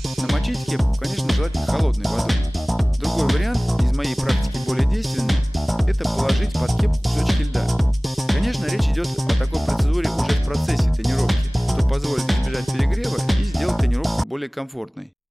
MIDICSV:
0, 0, Header, 1, 4, 480
1, 0, Start_track
1, 0, Tempo, 500000
1, 1721, Time_signature, 4, 2, 24, 8
1, 13666, End_track
2, 0, Start_track
2, 0, Title_t, "Slap bass"
2, 0, Program_c, 0, 36
2, 43, Note_on_c, 0, 48, 101
2, 128, Note_off_c, 0, 48, 0
2, 172, Note_on_c, 0, 48, 103
2, 244, Note_off_c, 0, 48, 0
2, 281, Note_on_c, 0, 36, 94
2, 446, Note_off_c, 0, 36, 0
2, 521, Note_on_c, 0, 48, 88
2, 607, Note_off_c, 0, 48, 0
2, 651, Note_on_c, 0, 48, 85
2, 723, Note_off_c, 0, 48, 0
2, 761, Note_on_c, 0, 36, 97
2, 886, Note_off_c, 0, 36, 0
2, 1001, Note_on_c, 0, 48, 78
2, 1087, Note_off_c, 0, 48, 0
2, 1131, Note_on_c, 0, 48, 80
2, 1240, Note_on_c, 0, 36, 99
2, 1255, Note_off_c, 0, 48, 0
2, 1326, Note_off_c, 0, 36, 0
2, 1482, Note_on_c, 0, 38, 84
2, 1567, Note_off_c, 0, 38, 0
2, 1612, Note_on_c, 0, 33, 101
2, 1684, Note_off_c, 0, 33, 0
2, 1961, Note_on_c, 0, 33, 99
2, 2047, Note_off_c, 0, 33, 0
2, 2091, Note_on_c, 0, 33, 101
2, 2163, Note_off_c, 0, 33, 0
2, 2443, Note_on_c, 0, 39, 86
2, 2528, Note_off_c, 0, 39, 0
2, 2573, Note_on_c, 0, 34, 89
2, 2644, Note_off_c, 0, 34, 0
2, 2681, Note_on_c, 0, 39, 98
2, 2807, Note_off_c, 0, 39, 0
2, 2921, Note_on_c, 0, 34, 81
2, 3007, Note_off_c, 0, 34, 0
2, 3051, Note_on_c, 0, 34, 80
2, 3160, Note_off_c, 0, 34, 0
2, 3160, Note_on_c, 0, 39, 100
2, 3246, Note_off_c, 0, 39, 0
2, 3401, Note_on_c, 0, 34, 83
2, 3487, Note_off_c, 0, 34, 0
2, 3532, Note_on_c, 0, 34, 103
2, 3604, Note_off_c, 0, 34, 0
2, 3882, Note_on_c, 0, 48, 101
2, 3967, Note_off_c, 0, 48, 0
2, 4012, Note_on_c, 0, 48, 101
2, 4084, Note_off_c, 0, 48, 0
2, 4120, Note_on_c, 0, 36, 94
2, 4285, Note_off_c, 0, 36, 0
2, 4361, Note_on_c, 0, 48, 91
2, 4447, Note_off_c, 0, 48, 0
2, 4493, Note_on_c, 0, 48, 87
2, 4564, Note_off_c, 0, 48, 0
2, 4600, Note_on_c, 0, 36, 95
2, 4726, Note_off_c, 0, 36, 0
2, 4842, Note_on_c, 0, 48, 78
2, 4927, Note_off_c, 0, 48, 0
2, 4973, Note_on_c, 0, 48, 80
2, 5080, Note_on_c, 0, 36, 100
2, 5095, Note_off_c, 0, 48, 0
2, 5167, Note_off_c, 0, 36, 0
2, 5324, Note_on_c, 0, 38, 82
2, 5408, Note_off_c, 0, 38, 0
2, 5453, Note_on_c, 0, 33, 99
2, 5524, Note_off_c, 0, 33, 0
2, 5802, Note_on_c, 0, 33, 100
2, 5887, Note_off_c, 0, 33, 0
2, 5933, Note_on_c, 0, 33, 99
2, 6004, Note_off_c, 0, 33, 0
2, 6283, Note_on_c, 0, 39, 86
2, 6368, Note_off_c, 0, 39, 0
2, 6413, Note_on_c, 0, 34, 87
2, 6485, Note_off_c, 0, 34, 0
2, 6763, Note_on_c, 0, 34, 84
2, 6848, Note_off_c, 0, 34, 0
2, 6893, Note_on_c, 0, 34, 83
2, 7001, Note_on_c, 0, 39, 96
2, 7015, Note_off_c, 0, 34, 0
2, 7087, Note_off_c, 0, 39, 0
2, 7241, Note_on_c, 0, 34, 99
2, 7327, Note_off_c, 0, 34, 0
2, 7371, Note_on_c, 0, 34, 83
2, 7444, Note_off_c, 0, 34, 0
2, 7721, Note_on_c, 0, 48, 97
2, 7807, Note_off_c, 0, 48, 0
2, 7850, Note_on_c, 0, 48, 101
2, 7923, Note_off_c, 0, 48, 0
2, 7961, Note_on_c, 0, 36, 98
2, 8126, Note_off_c, 0, 36, 0
2, 8199, Note_on_c, 0, 48, 89
2, 8286, Note_off_c, 0, 48, 0
2, 8331, Note_on_c, 0, 48, 86
2, 8403, Note_off_c, 0, 48, 0
2, 8441, Note_on_c, 0, 36, 96
2, 8565, Note_off_c, 0, 36, 0
2, 8680, Note_on_c, 0, 48, 80
2, 8766, Note_off_c, 0, 48, 0
2, 8811, Note_on_c, 0, 48, 78
2, 8921, Note_on_c, 0, 36, 98
2, 8935, Note_off_c, 0, 48, 0
2, 9007, Note_off_c, 0, 36, 0
2, 9160, Note_on_c, 0, 38, 83
2, 9246, Note_off_c, 0, 38, 0
2, 9291, Note_on_c, 0, 33, 101
2, 9363, Note_off_c, 0, 33, 0
2, 9642, Note_on_c, 0, 33, 101
2, 9727, Note_off_c, 0, 33, 0
2, 9772, Note_on_c, 0, 33, 102
2, 9844, Note_off_c, 0, 33, 0
2, 9880, Note_on_c, 0, 38, 98
2, 10046, Note_off_c, 0, 38, 0
2, 10122, Note_on_c, 0, 39, 89
2, 10207, Note_off_c, 0, 39, 0
2, 10253, Note_on_c, 0, 34, 84
2, 10324, Note_off_c, 0, 34, 0
2, 10601, Note_on_c, 0, 34, 78
2, 10687, Note_off_c, 0, 34, 0
2, 10732, Note_on_c, 0, 34, 78
2, 10840, Note_on_c, 0, 39, 100
2, 10855, Note_off_c, 0, 34, 0
2, 10927, Note_off_c, 0, 39, 0
2, 11082, Note_on_c, 0, 34, 83
2, 11167, Note_off_c, 0, 34, 0
2, 11211, Note_on_c, 0, 34, 100
2, 11283, Note_off_c, 0, 34, 0
2, 11559, Note_on_c, 0, 48, 99
2, 11646, Note_off_c, 0, 48, 0
2, 11689, Note_on_c, 0, 48, 105
2, 11762, Note_off_c, 0, 48, 0
2, 11801, Note_on_c, 0, 36, 101
2, 11966, Note_off_c, 0, 36, 0
2, 12041, Note_on_c, 0, 48, 91
2, 12127, Note_off_c, 0, 48, 0
2, 12171, Note_on_c, 0, 48, 89
2, 12244, Note_off_c, 0, 48, 0
2, 12280, Note_on_c, 0, 36, 97
2, 12406, Note_off_c, 0, 36, 0
2, 12521, Note_on_c, 0, 48, 79
2, 12607, Note_off_c, 0, 48, 0
2, 12650, Note_on_c, 0, 48, 79
2, 12760, Note_on_c, 0, 36, 100
2, 12775, Note_off_c, 0, 48, 0
2, 12846, Note_off_c, 0, 36, 0
2, 13000, Note_on_c, 0, 38, 87
2, 13086, Note_off_c, 0, 38, 0
2, 13130, Note_on_c, 0, 33, 102
2, 13203, Note_off_c, 0, 33, 0
2, 13482, Note_on_c, 0, 33, 102
2, 13567, Note_off_c, 0, 33, 0
2, 13611, Note_on_c, 0, 33, 105
2, 13666, Note_off_c, 0, 33, 0
2, 13666, End_track
3, 0, Start_track
3, 0, Title_t, "Muted slap bass strokes"
3, 892, Note_on_c, 9, 29, 43
3, 988, Note_off_c, 9, 29, 0
3, 1852, Note_on_c, 9, 29, 44
3, 1948, Note_off_c, 9, 29, 0
3, 2813, Note_on_c, 9, 29, 43
3, 2909, Note_off_c, 9, 29, 0
3, 4732, Note_on_c, 9, 29, 42
3, 4828, Note_off_c, 9, 29, 0
3, 5694, Note_on_c, 9, 29, 43
3, 5790, Note_off_c, 9, 29, 0
3, 6653, Note_on_c, 9, 29, 43
3, 6749, Note_off_c, 9, 29, 0
3, 8571, Note_on_c, 9, 29, 43
3, 8667, Note_off_c, 9, 29, 0
3, 10492, Note_on_c, 9, 29, 43
3, 10588, Note_off_c, 9, 29, 0
3, 12411, Note_on_c, 9, 29, 44
3, 12507, Note_off_c, 9, 29, 0
3, 13372, Note_on_c, 9, 29, 44
3, 13468, Note_off_c, 9, 29, 0
3, 13666, End_track
4, 0, Start_track
4, 0, Title_t, "Drums"
4, 42, Note_on_c, 9, 46, 103
4, 138, Note_off_c, 9, 46, 0
4, 178, Note_on_c, 9, 82, 71
4, 274, Note_off_c, 9, 82, 0
4, 280, Note_on_c, 9, 36, 103
4, 280, Note_on_c, 9, 38, 125
4, 288, Note_on_c, 9, 82, 58
4, 376, Note_off_c, 9, 36, 0
4, 376, Note_off_c, 9, 38, 0
4, 384, Note_off_c, 9, 82, 0
4, 418, Note_on_c, 9, 82, 35
4, 514, Note_off_c, 9, 82, 0
4, 521, Note_on_c, 9, 46, 104
4, 617, Note_off_c, 9, 46, 0
4, 658, Note_on_c, 9, 82, 71
4, 754, Note_off_c, 9, 82, 0
4, 761, Note_on_c, 9, 36, 115
4, 768, Note_on_c, 9, 82, 59
4, 857, Note_off_c, 9, 36, 0
4, 864, Note_off_c, 9, 82, 0
4, 898, Note_on_c, 9, 82, 34
4, 994, Note_off_c, 9, 82, 0
4, 1002, Note_on_c, 9, 46, 104
4, 1098, Note_off_c, 9, 46, 0
4, 1138, Note_on_c, 9, 82, 69
4, 1234, Note_off_c, 9, 82, 0
4, 1240, Note_on_c, 9, 36, 105
4, 1240, Note_on_c, 9, 38, 127
4, 1248, Note_on_c, 9, 82, 60
4, 1336, Note_off_c, 9, 36, 0
4, 1336, Note_off_c, 9, 38, 0
4, 1344, Note_off_c, 9, 82, 0
4, 1378, Note_on_c, 9, 82, 36
4, 1474, Note_off_c, 9, 82, 0
4, 1481, Note_on_c, 9, 46, 101
4, 1577, Note_off_c, 9, 46, 0
4, 1618, Note_on_c, 9, 82, 68
4, 1714, Note_off_c, 9, 82, 0
4, 1720, Note_on_c, 9, 36, 120
4, 1727, Note_on_c, 9, 82, 56
4, 1816, Note_off_c, 9, 36, 0
4, 1823, Note_off_c, 9, 82, 0
4, 1857, Note_on_c, 9, 82, 35
4, 1953, Note_off_c, 9, 82, 0
4, 1962, Note_on_c, 9, 46, 107
4, 2058, Note_off_c, 9, 46, 0
4, 2098, Note_on_c, 9, 82, 69
4, 2194, Note_off_c, 9, 82, 0
4, 2200, Note_on_c, 9, 36, 106
4, 2201, Note_on_c, 9, 38, 126
4, 2209, Note_on_c, 9, 82, 57
4, 2296, Note_off_c, 9, 36, 0
4, 2297, Note_off_c, 9, 38, 0
4, 2305, Note_off_c, 9, 82, 0
4, 2338, Note_on_c, 9, 82, 34
4, 2434, Note_off_c, 9, 82, 0
4, 2442, Note_on_c, 9, 46, 108
4, 2538, Note_off_c, 9, 46, 0
4, 2578, Note_on_c, 9, 82, 66
4, 2674, Note_off_c, 9, 82, 0
4, 2680, Note_on_c, 9, 36, 119
4, 2688, Note_on_c, 9, 82, 56
4, 2776, Note_off_c, 9, 36, 0
4, 2784, Note_off_c, 9, 82, 0
4, 2818, Note_on_c, 9, 82, 34
4, 2914, Note_off_c, 9, 82, 0
4, 2921, Note_on_c, 9, 46, 110
4, 3017, Note_off_c, 9, 46, 0
4, 3058, Note_on_c, 9, 82, 69
4, 3154, Note_off_c, 9, 82, 0
4, 3160, Note_on_c, 9, 36, 112
4, 3160, Note_on_c, 9, 38, 124
4, 3168, Note_on_c, 9, 82, 57
4, 3256, Note_off_c, 9, 36, 0
4, 3256, Note_off_c, 9, 38, 0
4, 3264, Note_off_c, 9, 82, 0
4, 3297, Note_on_c, 9, 82, 36
4, 3393, Note_off_c, 9, 82, 0
4, 3401, Note_on_c, 9, 46, 102
4, 3497, Note_off_c, 9, 46, 0
4, 3537, Note_on_c, 9, 82, 66
4, 3633, Note_off_c, 9, 82, 0
4, 3640, Note_on_c, 9, 36, 124
4, 3647, Note_on_c, 9, 82, 54
4, 3736, Note_off_c, 9, 36, 0
4, 3743, Note_off_c, 9, 82, 0
4, 3777, Note_on_c, 9, 82, 31
4, 3873, Note_off_c, 9, 82, 0
4, 3882, Note_on_c, 9, 46, 107
4, 3978, Note_off_c, 9, 46, 0
4, 4018, Note_on_c, 9, 82, 67
4, 4114, Note_off_c, 9, 82, 0
4, 4119, Note_on_c, 9, 36, 107
4, 4120, Note_on_c, 9, 38, 125
4, 4128, Note_on_c, 9, 82, 55
4, 4215, Note_off_c, 9, 36, 0
4, 4216, Note_off_c, 9, 38, 0
4, 4224, Note_off_c, 9, 82, 0
4, 4258, Note_on_c, 9, 82, 32
4, 4354, Note_off_c, 9, 82, 0
4, 4362, Note_on_c, 9, 46, 110
4, 4458, Note_off_c, 9, 46, 0
4, 4498, Note_on_c, 9, 82, 66
4, 4594, Note_off_c, 9, 82, 0
4, 4600, Note_on_c, 9, 36, 120
4, 4607, Note_on_c, 9, 82, 57
4, 4696, Note_off_c, 9, 36, 0
4, 4703, Note_off_c, 9, 82, 0
4, 4738, Note_on_c, 9, 82, 32
4, 4834, Note_off_c, 9, 82, 0
4, 4841, Note_on_c, 9, 46, 110
4, 4937, Note_off_c, 9, 46, 0
4, 4977, Note_on_c, 9, 82, 65
4, 5073, Note_off_c, 9, 82, 0
4, 5079, Note_on_c, 9, 38, 122
4, 5080, Note_on_c, 9, 36, 110
4, 5087, Note_on_c, 9, 82, 56
4, 5175, Note_off_c, 9, 38, 0
4, 5176, Note_off_c, 9, 36, 0
4, 5183, Note_off_c, 9, 82, 0
4, 5217, Note_on_c, 9, 82, 34
4, 5313, Note_off_c, 9, 82, 0
4, 5321, Note_on_c, 9, 46, 105
4, 5417, Note_off_c, 9, 46, 0
4, 5457, Note_on_c, 9, 82, 64
4, 5553, Note_off_c, 9, 82, 0
4, 5560, Note_on_c, 9, 36, 119
4, 5567, Note_on_c, 9, 82, 53
4, 5656, Note_off_c, 9, 36, 0
4, 5663, Note_off_c, 9, 82, 0
4, 5698, Note_on_c, 9, 82, 31
4, 5794, Note_off_c, 9, 82, 0
4, 5801, Note_on_c, 9, 46, 106
4, 5897, Note_off_c, 9, 46, 0
4, 5937, Note_on_c, 9, 82, 65
4, 6033, Note_off_c, 9, 82, 0
4, 6039, Note_on_c, 9, 38, 118
4, 6040, Note_on_c, 9, 36, 108
4, 6047, Note_on_c, 9, 82, 54
4, 6135, Note_off_c, 9, 38, 0
4, 6136, Note_off_c, 9, 36, 0
4, 6143, Note_off_c, 9, 82, 0
4, 6178, Note_on_c, 9, 82, 32
4, 6274, Note_off_c, 9, 82, 0
4, 6281, Note_on_c, 9, 46, 111
4, 6377, Note_off_c, 9, 46, 0
4, 6417, Note_on_c, 9, 82, 64
4, 6513, Note_off_c, 9, 82, 0
4, 6521, Note_on_c, 9, 36, 122
4, 6527, Note_on_c, 9, 82, 54
4, 6617, Note_off_c, 9, 36, 0
4, 6623, Note_off_c, 9, 82, 0
4, 6657, Note_on_c, 9, 82, 31
4, 6753, Note_off_c, 9, 82, 0
4, 6761, Note_on_c, 9, 46, 111
4, 6857, Note_off_c, 9, 46, 0
4, 6896, Note_on_c, 9, 82, 62
4, 6992, Note_off_c, 9, 82, 0
4, 6999, Note_on_c, 9, 38, 120
4, 7001, Note_on_c, 9, 36, 108
4, 7006, Note_on_c, 9, 82, 54
4, 7095, Note_off_c, 9, 38, 0
4, 7097, Note_off_c, 9, 36, 0
4, 7102, Note_off_c, 9, 82, 0
4, 7137, Note_on_c, 9, 82, 32
4, 7233, Note_off_c, 9, 82, 0
4, 7241, Note_on_c, 9, 46, 103
4, 7337, Note_off_c, 9, 46, 0
4, 7377, Note_on_c, 9, 82, 64
4, 7473, Note_off_c, 9, 82, 0
4, 7481, Note_on_c, 9, 36, 120
4, 7487, Note_on_c, 9, 82, 54
4, 7577, Note_off_c, 9, 36, 0
4, 7583, Note_off_c, 9, 82, 0
4, 7618, Note_on_c, 9, 82, 33
4, 7714, Note_off_c, 9, 82, 0
4, 7720, Note_on_c, 9, 46, 103
4, 7816, Note_off_c, 9, 46, 0
4, 7857, Note_on_c, 9, 82, 65
4, 7953, Note_off_c, 9, 82, 0
4, 7959, Note_on_c, 9, 38, 115
4, 7961, Note_on_c, 9, 36, 101
4, 7966, Note_on_c, 9, 82, 54
4, 8055, Note_off_c, 9, 38, 0
4, 8057, Note_off_c, 9, 36, 0
4, 8062, Note_off_c, 9, 82, 0
4, 8098, Note_on_c, 9, 82, 32
4, 8194, Note_off_c, 9, 82, 0
4, 8201, Note_on_c, 9, 46, 109
4, 8297, Note_off_c, 9, 46, 0
4, 8337, Note_on_c, 9, 82, 65
4, 8433, Note_off_c, 9, 82, 0
4, 8440, Note_on_c, 9, 36, 116
4, 8447, Note_on_c, 9, 82, 54
4, 8536, Note_off_c, 9, 36, 0
4, 8543, Note_off_c, 9, 82, 0
4, 8577, Note_on_c, 9, 82, 31
4, 8673, Note_off_c, 9, 82, 0
4, 8681, Note_on_c, 9, 46, 105
4, 8777, Note_off_c, 9, 46, 0
4, 8817, Note_on_c, 9, 82, 66
4, 8913, Note_off_c, 9, 82, 0
4, 8920, Note_on_c, 9, 36, 109
4, 8920, Note_on_c, 9, 38, 114
4, 8928, Note_on_c, 9, 82, 54
4, 9016, Note_off_c, 9, 36, 0
4, 9016, Note_off_c, 9, 38, 0
4, 9024, Note_off_c, 9, 82, 0
4, 9058, Note_on_c, 9, 82, 33
4, 9154, Note_off_c, 9, 82, 0
4, 9162, Note_on_c, 9, 46, 104
4, 9258, Note_off_c, 9, 46, 0
4, 9298, Note_on_c, 9, 82, 64
4, 9394, Note_off_c, 9, 82, 0
4, 9400, Note_on_c, 9, 36, 116
4, 9408, Note_on_c, 9, 82, 56
4, 9496, Note_off_c, 9, 36, 0
4, 9504, Note_off_c, 9, 82, 0
4, 9538, Note_on_c, 9, 82, 33
4, 9634, Note_off_c, 9, 82, 0
4, 9642, Note_on_c, 9, 46, 100
4, 9738, Note_off_c, 9, 46, 0
4, 9778, Note_on_c, 9, 82, 67
4, 9874, Note_off_c, 9, 82, 0
4, 9880, Note_on_c, 9, 36, 101
4, 9880, Note_on_c, 9, 38, 111
4, 9887, Note_on_c, 9, 82, 55
4, 9976, Note_off_c, 9, 36, 0
4, 9976, Note_off_c, 9, 38, 0
4, 9983, Note_off_c, 9, 82, 0
4, 10017, Note_on_c, 9, 82, 33
4, 10113, Note_off_c, 9, 82, 0
4, 10121, Note_on_c, 9, 46, 101
4, 10217, Note_off_c, 9, 46, 0
4, 10257, Note_on_c, 9, 82, 65
4, 10353, Note_off_c, 9, 82, 0
4, 10359, Note_on_c, 9, 36, 113
4, 10366, Note_on_c, 9, 82, 56
4, 10455, Note_off_c, 9, 36, 0
4, 10462, Note_off_c, 9, 82, 0
4, 10497, Note_on_c, 9, 82, 33
4, 10593, Note_off_c, 9, 82, 0
4, 10601, Note_on_c, 9, 46, 99
4, 10697, Note_off_c, 9, 46, 0
4, 10737, Note_on_c, 9, 82, 67
4, 10833, Note_off_c, 9, 82, 0
4, 10839, Note_on_c, 9, 38, 117
4, 10840, Note_on_c, 9, 36, 102
4, 10847, Note_on_c, 9, 82, 58
4, 10935, Note_off_c, 9, 38, 0
4, 10936, Note_off_c, 9, 36, 0
4, 10943, Note_off_c, 9, 82, 0
4, 10977, Note_on_c, 9, 82, 33
4, 11073, Note_off_c, 9, 82, 0
4, 11080, Note_on_c, 9, 46, 98
4, 11176, Note_off_c, 9, 46, 0
4, 11216, Note_on_c, 9, 82, 65
4, 11312, Note_off_c, 9, 82, 0
4, 11320, Note_on_c, 9, 36, 111
4, 11326, Note_on_c, 9, 82, 58
4, 11416, Note_off_c, 9, 36, 0
4, 11422, Note_off_c, 9, 82, 0
4, 11455, Note_on_c, 9, 82, 34
4, 11551, Note_off_c, 9, 82, 0
4, 11559, Note_on_c, 9, 46, 98
4, 11655, Note_off_c, 9, 46, 0
4, 11696, Note_on_c, 9, 82, 71
4, 11792, Note_off_c, 9, 82, 0
4, 11798, Note_on_c, 9, 38, 118
4, 11800, Note_on_c, 9, 36, 100
4, 11806, Note_on_c, 9, 82, 57
4, 11894, Note_off_c, 9, 38, 0
4, 11896, Note_off_c, 9, 36, 0
4, 11902, Note_off_c, 9, 82, 0
4, 11937, Note_on_c, 9, 82, 35
4, 12033, Note_off_c, 9, 82, 0
4, 12040, Note_on_c, 9, 46, 101
4, 12136, Note_off_c, 9, 46, 0
4, 12176, Note_on_c, 9, 82, 69
4, 12272, Note_off_c, 9, 82, 0
4, 12280, Note_on_c, 9, 36, 115
4, 12285, Note_on_c, 9, 82, 60
4, 12376, Note_off_c, 9, 36, 0
4, 12381, Note_off_c, 9, 82, 0
4, 12415, Note_on_c, 9, 82, 34
4, 12511, Note_off_c, 9, 82, 0
4, 12519, Note_on_c, 9, 46, 99
4, 12615, Note_off_c, 9, 46, 0
4, 12655, Note_on_c, 9, 82, 69
4, 12751, Note_off_c, 9, 82, 0
4, 12758, Note_on_c, 9, 38, 119
4, 12760, Note_on_c, 9, 36, 103
4, 12766, Note_on_c, 9, 82, 58
4, 12854, Note_off_c, 9, 38, 0
4, 12856, Note_off_c, 9, 36, 0
4, 12862, Note_off_c, 9, 82, 0
4, 12897, Note_on_c, 9, 82, 35
4, 12993, Note_off_c, 9, 82, 0
4, 13001, Note_on_c, 9, 46, 98
4, 13097, Note_off_c, 9, 46, 0
4, 13137, Note_on_c, 9, 82, 67
4, 13233, Note_off_c, 9, 82, 0
4, 13240, Note_on_c, 9, 36, 117
4, 13247, Note_on_c, 9, 82, 60
4, 13336, Note_off_c, 9, 36, 0
4, 13343, Note_off_c, 9, 82, 0
4, 13376, Note_on_c, 9, 82, 36
4, 13472, Note_off_c, 9, 82, 0
4, 13481, Note_on_c, 9, 46, 100
4, 13577, Note_off_c, 9, 46, 0
4, 13617, Note_on_c, 9, 82, 71
4, 13666, Note_off_c, 9, 82, 0
4, 13666, End_track
0, 0, End_of_file